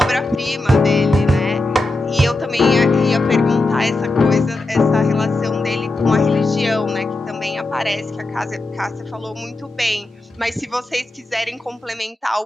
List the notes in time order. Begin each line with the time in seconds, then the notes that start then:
Already playing: A#2 D#3 G#3 C#4
0.01 cajon slap
0.46 cajon slap
0.69 A#2 D#3, cajon bass
0.73 G#3 C#4
0.85 cajon slap
1.13 cajon bass
1.29 cajon bass
1.76 cajon slap
2.19 cajon bass
2.59 A#2 D#3 G#3
2.64 C4
3.29 A#2 D#3 G#3
3.34 A#3
4.16 A#2 D#3 G#3
4.21 C4
4.75 A#2 D#3 G#3
4.80 C#4
5.99 A#2
6.05 D#3
6.11 G#3
6.18 C#4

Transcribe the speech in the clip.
obra-prima dele, né? E eu também ia, ia, perguntar essa coisa, essa relação dele com a religião, né? Que também aparece, que a Cássia falou muito bem. Mas se vocês quiserem complementar